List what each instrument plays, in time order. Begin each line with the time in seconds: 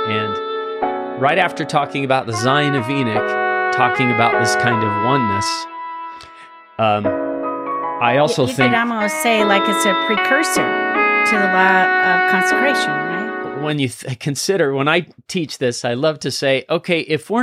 Already playing: upright piano B2 F#3 C#4 G#4 A4 D#5 G#5, tenor saxophone A4
0.81 upright piano B2 F#3 C#4 A4 F#5 G#5
2.33 tenor saxophone F4
2.39 tenor saxophone F#4
2.78 tenor saxophone D#4
3.14 upright piano G#3 G#4 B4 D#5 F#5, tenor saxophone F#4
3.95 tenor saxophone G#4
4.32 upright piano G#3 G#4 B4 D#5 G#5, tenor saxophone F#4
4.72 tenor saxophone E4
7.04 upright piano C#3 C#4 E4 B4 D#5
7.43 upright piano B5 D#6
7.66 upright piano C#6
7.83 upright piano G#5 B5
8.06 upright piano E5 G#5
8.61 tenor saxophone F#4
9.01 tenor saxophone D#4
9.39 upright piano F#3 C#4 E4 G#4 A4, tenor saxophone E4
10.17 tenor saxophone F#4
10.55 upright piano B2 F#3 A3 C#4 D#4 G#4, tenor saxophone F#4
10.94 upright piano B2 F#3 A3 C#4 D#4 G#4, tenor saxophone G#4
11.35 tenor saxophone F#4
12.50 upright piano B2 F#3 A3 C#4 D#4 G#4